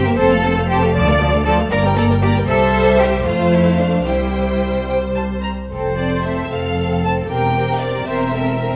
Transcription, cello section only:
0.00 0.17 G4 medium
0.18 0.68 A4 loud
0.69 0.94 G4 medium
0.95 1.44 D5 medium
1.45 1.53 A4 medium
1.71 1.79 A#4 medium
1.97 2.05 A4 medium
2.22 2.30 G4 medium
2.48 2.99 A4 medium
3.00 3.26 G4 medium
3.26 3.53 F4 medium
3.52 3.80 E4 medium
3.79 4.06 D4 medium
4.06 4.88 E4 medium
5.70 6.41 F2 soft
6.50 7.20 F2 soft
7.30 7.98 E2 soft
8.06 8.75 E2 soft

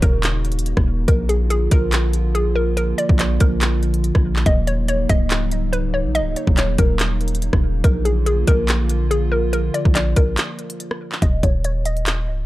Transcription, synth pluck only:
0.02 1.04 A#4 medium
1.08 1.28 A#4 medium
1.29 1.49 G#4 medium
1.50 1.70 G#4 medium
1.72 2.31 A#4 medium
2.35 2.55 G#4 medium
2.56 2.76 A#4 medium
2.77 2.97 A#4 medium
2.98 3.18 D5 medium
3.19 3.39 D5 medium
3.41 4.42 A#4 medium
4.46 4.66 D#5 medium
4.67 4.87 C#5 medium
4.88 5.08 C#5 medium
5.09 5.69 D#5 loud
5.73 5.93 B4 medium
5.94 6.14 C#5 medium
6.15 6.35 D#5 loud
6.37 6.56 C#5 medium
6.57 6.77 C#5 medium
6.78 7.80 A#4 medium
7.84 8.04 A#4 medium
8.05 8.25 G#4 medium
8.26 8.46 G#4 medium
8.48 9.07 A#4 medium
9.11 9.31 G#4 medium
9.32 9.52 A#4 medium
9.53 9.73 A#4 medium
9.74 9.94 D5 medium
9.95 10.15 D5 medium
10.16 11.18 A#4 medium
11.22 11.42 D#5 medium
11.43 11.63 C#5 medium
11.65 11.84 C#5 medium
11.86 12.45 D#5 loud

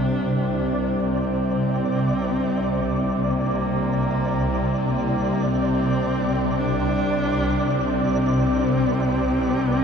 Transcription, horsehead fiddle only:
0.00 1.02 D4 medium
1.00 3.14 C4 loud
3.15 3.25 C4 medium
3.24 4.90 A#3 medium
4.90 5.49 A#3 medium
5.47 6.60 C4 medium
6.59 7.72 D4 medium
7.71 9.83 C4 medium

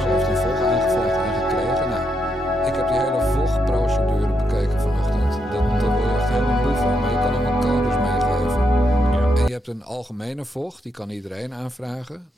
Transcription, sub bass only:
0.00 0.40 F#1 medium
0.44 2.97 E1 medium
3.20 5.20 G#1 medium
5.18 5.59 D2 medium
5.57 6.72 G#1 medium
6.76 8.53 F#1 medium
8.54 9.09 B1 medium
9.13 9.48 C#2 medium

